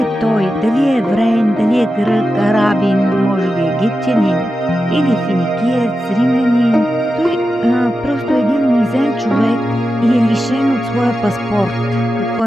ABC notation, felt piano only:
X:1
M:3/4
L:1/8
Q:1/4=58
K:Bbdor
V:1 name="Felt piano"
B,2 F E F E | G2 E3 z | z E F2 E2 | D4- D z |]